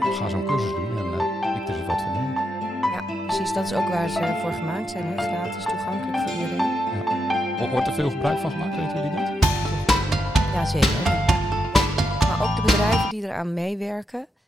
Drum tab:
CC |--------|--------|--------|--------|
SD |--------|--------|--------|--------|
FT |--------|--------|--------|--------|
BD |--------|--------|--------|--------|

CC |--------|x-------|--------|
SD |--------|--o---o-|--o---o-|
FT |--------|o--oo--o|o--oo--o|
BD |--------|o-o-o-o-|o-o-o-o-|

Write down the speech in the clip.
ga zo'n cursus doen en eh, pik er eens wat van mee. Ja, precies. Dat is ook waar ze voor gemaakt zijn. Hè? Gratis, toegankelijk voor iedereen. Wo- Wordt er veel gebruik van gemaakt, weten jullie dat? Ja, toch wel. Ja, zeker. Ja? Ja. Maar ook de bedrijven die eraan meewerken,